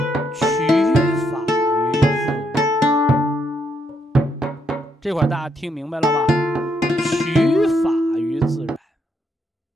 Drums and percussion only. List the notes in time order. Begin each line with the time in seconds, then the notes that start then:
0.15 darbuka tek, frame drum
0.41 darbuka tek, frame drum
0.69 darbuka ka
0.95 frame drum, darbuka dum
2.02 darbuka dum, frame drum
2.28 frame drum
2.55 darbuka tek, frame drum
2.83 darbuka ka
3.09 frame drum, darbuka dum
3.89 darbuka ka
4.15 frame drum, darbuka dum
4.42 darbuka tek, frame drum
4.57 darbuka ka
4.69 darbuka tek, frame drum
4.83 darbuka ka
5.22 frame drum
6.28 frame drum
6.55 frame drum
6.82 frame drum
7.35 frame drum
8.42 frame drum
8.69 frame drum